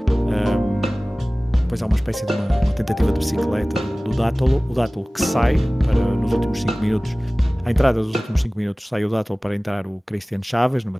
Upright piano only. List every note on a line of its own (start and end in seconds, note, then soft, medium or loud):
0.07 0.38 G3 medium
0.07 0.39 A#3 medium
0.07 0.39 D4 medium
0.07 0.39 F4 medium
0.07 0.40 A#4 medium
0.43 1.61 G3 medium
0.43 1.61 A#3 medium
0.43 1.61 D4 medium
0.43 1.62 F4 medium
0.43 1.62 C5 medium
2.14 2.27 C5 medium
2.28 2.49 D5 medium
2.50 2.85 F5 medium
2.88 3.22 G5 medium
2.99 3.30 G3 medium
2.99 3.31 A#3 medium
2.99 3.31 D4 medium
2.99 3.31 D#4 medium
2.99 3.32 A#4 medium
3.34 4.53 G3 medium
3.34 4.53 A#3 medium
3.34 4.53 D4 medium
3.34 4.54 D#4 medium
3.34 4.54 A#4 medium
5.19 5.81 F3 medium
5.19 5.82 A3 medium
5.19 5.82 C4 medium
5.19 5.83 D#4 medium
5.19 5.29 G4 medium
5.28 5.86 A4 medium
5.92 6.23 G3 medium
5.92 6.24 A#3 medium
5.92 6.24 D4 medium
5.92 6.25 F4 medium
5.92 6.25 A#4 medium
6.29 7.46 G3 medium
6.29 7.47 A#3 medium
6.29 7.47 D4 medium
6.29 7.47 F4 medium
6.29 7.48 A#4 medium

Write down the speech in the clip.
Um, depois há uma espécie de uma, uma tentativa de bicicleta do, do Dátolo. O Dátolo que sai para nos últimos 5 minutos. À entrada dos últimos 5 minutos sai o Dátolo para entrar o Cristiano Chaves, numa